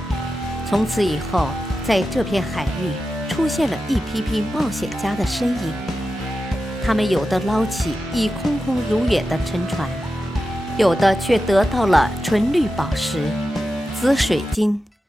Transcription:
Already playing: B5
0.09 E1 E2 B2 E3 G5, kick, open hi-hat
0.42 E1, open hi-hat
0.74 E1, snare, open hi-hat
1.05 E1 E2 B2 E3 F#5, open hi-hat
1.37 E1 G5, kick, open hi-hat
1.70 E1 F#5, kick, snare, open hi-hat
2.02 E1 E5, snare, open hi-hat
2.35 E1 E5, open hi-hat
2.51 snare
2.65 D2 D3 A3 D4 C5, kick, open hi-hat
3.00 D2 D5, open hi-hat
3.31 D2, snare, open hi-hat
3.62 D2 D3 A3 D4 F#5, open hi-hat
3.95 D2, kick, open hi-hat
4.27 D2, kick, snare, open hi-hat
4.59 D2, snare, open hi-hat
4.92 D2 G5, open hi-hat
5.08 snare
5.23 C2 C3 G3 C4 E5, kick, open hi-hat
5.55 C2 F#5, open hi-hat
5.88 C2, snare, open hi-hat
6.19 C2 C3 G3 C4 G5, open hi-hat
6.51 C2 C5, kick, open hi-hat
6.84 C2, kick, open hi-hat
7.16 C2, snare, open hi-hat
7.47 C2 G5, open hi-hat
7.65 snare
7.78 E1 E2 B2 E3 E5, kick, crash
8.12 E1, open hi-hat
8.43 E1, snare, open hi-hat
8.75 E1 E2 B2 E3 D5, open hi-hat
9.07 E1 E5, kick, open hi-hat
9.38 E1 E5, kick, snare, open hi-hat
9.72 E1, snare, open hi-hat
10.03 E1 B5, open hi-hat
10.20 snare
10.35 E1 E2 B2 E3 G5, kick, open hi-hat
10.67 E1, open hi-hat
10.99 E1, snare, open hi-hat
11.31 E1 E2 B2 E3 F#5, open hi-hat
11.63 E1 G5, kick, open hi-hat
11.96 E1 F#5, kick, snare, open hi-hat
12.27 E1 E5, snare, open hi-hat
12.59 E1 E5, open hi-hat
12.76 snare
12.91 D2 D3 A3 D4 C5, kick, open hi-hat
13.23 D2 D5, open hi-hat
13.55 D2, snare, open hi-hat
13.87 D2 D3 A3 D4 F#5, open hi-hat
14.20 D2, kick, open hi-hat
14.52 open hi-hat

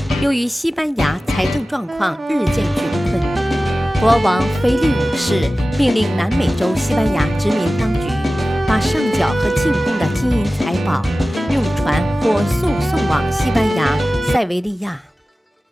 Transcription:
0.10 G1 D3 F3 G3 B3 D4, kick, snare, claves
0.98 G1 D3 F3 G3 B3 D4, kick, snare, claves
1.27 G1 D3 F3 G3 B3 D4, kick, snare, claves
1.44 G1 D3 F3 G3 B3 D4, kick, snare, claves
1.88 E4
2.18 D4
2.47 G1 B2 F3 D4, muted clean electric guitar stroke, kick, crash, claves
2.63 snare
2.76 F3 B3 D4, snare, closed hi-hat
2.92 G2 D3 A3 B3 F4, snare, closed hi-hat
2.96 F4
3.06 B1, kick, closed hi-hat, claves
3.22 D3 B3 D4, kick
3.35 D2 G4, snare, closed hi-hat
3.49 G3 A3 B3 F4, snare, closed hi-hat, claves
3.63 F1 F3 B3, closed hi-hat
3.67 D4
3.95 G1 F3 B3 D4, kick, snare, closed hi-hat, claves
4.09 A3 B3 D4 A4, kick, snare, closed hi-hat
4.24 A3, closed hi-hat
4.39 G1 B3 D4, snare, claves
4.53 G3 B4, closed hi-hat
4.58 B4
4.68 A3 B3 F4, kick, closed hi-hat
4.82 D2 B2 F3 B3 D4, kick, closed hi-hat, claves
4.99 snare
5.13 F3 B3, snare, closed hi-hat
5.27 G2 D3 A3 B3 F4, snare
5.42 B1, kick, closed hi-hat, claves
5.58 D3 B3 D4, kick
5.71 G1, snare, open hi-hat
5.86 G3 A3 B3 F4, snare, closed hi-hat, claves
6.00 G2 F3 B3 D4, closed hi-hat
6.31 E2 F3 B3 D4, kick, closed hi-hat, claves
6.46 A3 B3 F4, kick, snare, closed hi-hat
6.61 A3 E4, snare, closed hi-hat
6.74 G1 B3 D4, snare, claves
6.91 G3 D4, closed hi-hat
7.06 A3 B3 F4, kick, closed hi-hat
7.19 G1 B2 F3 B3 D4, kick, closed hi-hat, claves
7.49 F3 B3 D4, snare, closed hi-hat
7.65 G2 D3 A3 B3 F4, snare, closed hi-hat
7.78 B1, kick, closed hi-hat, claves
7.95 D3 B3, kick
8.08 D2 G4, closed hi-hat
8.24 G3 A3 B3 F4, snare, closed hi-hat, claves
8.37 F1 F3 B3 D4, closed hi-hat
8.68 G1 F3 B3 D4, kick, snare, closed hi-hat, claves
8.84 A3 B3 F4 A4, kick, snare, closed hi-hat
8.97 A3, snare, closed hi-hat
9.13 G1 B3 D4, snare, claves
9.27 G3 B4, closed hi-hat
9.43 A3 B3 F4, kick, snare, closed hi-hat
9.56 D2 B2 F3 D4, muted clean electric guitar stroke, kick, closed hi-hat, claves
9.72 snare
9.86 F3 B3 D4, snare, closed hi-hat
10.01 G2 D3 A3 B3 F4, snare
10.15 B1, kick, closed hi-hat, claves
10.31 D3 B3 D4, kick
10.45 G1, snare, open hi-hat
10.59 G3 A3 B3 F4, snare, closed hi-hat, claves
10.74 G2 F3 B3 D4, closed hi-hat
11.04 E2 F3 B3, kick, snare, closed hi-hat, claves
11.18 A3 B3 G4, kick, snare, closed hi-hat
11.33 A3 E4, snare, closed hi-hat
11.48 G1 B3 D4, snare, claves
11.64 G3 D4, snare, closed hi-hat
11.77 A3 B3 F4, kick, closed hi-hat
11.92 G1 B2 F3 B3 D4, kick, closed hi-hat, claves
12.21 F3 B3 D4, snare, closed hi-hat
12.35 G2 D3 A3 B3 F4, snare, closed hi-hat
12.40 F4
12.50 B1, kick, closed hi-hat, claves
12.67 D3 B3 D4, kick
12.78 D2 G4, closed hi-hat
12.86 G4
12.94 G3 A3 B3 F4, snare, closed hi-hat, claves
13.08 F1 F3 B3, closed hi-hat
13.12 D4
13.39 G1 F3 B3 D4, kick, snare, closed hi-hat, claves
13.54 A3 B3 F4 A4, kick, snare, closed hi-hat
13.60 A4
13.69 A3, closed hi-hat
13.85 G1 B3 D4, snare, claves
13.99 G3 B4, snare, closed hi-hat
14.12 A3 B3 F4, kick, closed hi-hat
14.28 D2 B2 F3 B3 D4, kick, closed hi-hat, claves

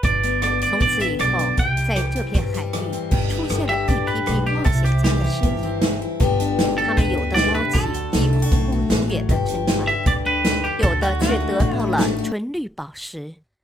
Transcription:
0.03 G1 G2 D5, kick, closed hi-hat
0.23 B3, closed hi-hat
0.42 D3 D5, cross-stick, closed hi-hat
0.61 D4 D5, closed hi-hat
0.80 A1 G2 D5, kick, closed hi-hat
1.00 B3 E5, closed hi-hat
1.19 B1 D3 D5, cross-stick, closed hi-hat
1.39 D4, closed hi-hat
1.57 C2 C3 G5, kick, closed hi-hat
1.77 G3, closed hi-hat
1.95 E3, cross-stick, closed hi-hat
2.16 C4, closed hi-hat
2.34 G2, kick, closed hi-hat
2.54 G3, closed hi-hat
2.73 E3, cross-stick, closed hi-hat
2.93 C4, closed hi-hat
3.11 G1 G2 G4, kick, crash
3.30 D4, closed hi-hat
3.50 G1 D3, cross-stick, closed hi-hat
3.69 G4 E5
3.88 A1 G2 D5, kick, closed hi-hat
4.07 D4 B4
4.26 B1 D3, cross-stick, closed hi-hat
4.46 D4 G4
4.64 C2 C3 E4 A4, kick, closed hi-hat
4.84 C4 G4, closed hi-hat
5.04 E3 G4, snare, closed hi-hat
5.24 E4
5.43 G1 G2, kick, closed hi-hat
5.63 C4
5.82 E3, snare, closed hi-hat
6.02 E4
6.20 G1 G2 D3 B3 D4 G4, kick, closed hi-hat
6.40 D4, closed hi-hat
6.59 D3, snare, closed hi-hat
6.78 G4 A4
6.97 D2 G2 B4, kick, closed hi-hat
7.17 D4
7.34 B2 D5, snare, closed hi-hat
7.55 C3 B4
7.73 D2 D3 F#4 A4, kick, closed hi-hat
7.94 F#4, closed hi-hat
8.13 C2 A3, snare, closed hi-hat
8.33 E4
8.42 F#4
8.52 B1 A2, kick, closed hi-hat
8.72 F#4
8.90 A1 E3, snare, closed hi-hat
9.10 F#3
9.29 G1 G2 G4, kick, closed hi-hat
9.48 D4, closed hi-hat
9.68 D3, snare, closed hi-hat
9.87 G4 E5
10.06 D2 G2 D5, kick, closed hi-hat
10.25 D4 B4
10.45 D3, snare, closed hi-hat
10.64 D4 G4
10.83 D2 D3 F#4 A4, kick, closed hi-hat
11.02 D4 F#4, closed hi-hat
11.21 A3 F#4, snare, closed hi-hat
11.40 D4
11.60 A1 A2, kick, closed hi-hat
11.76 D4 E4
11.98 A3, snare, closed hi-hat
12.19 F#4

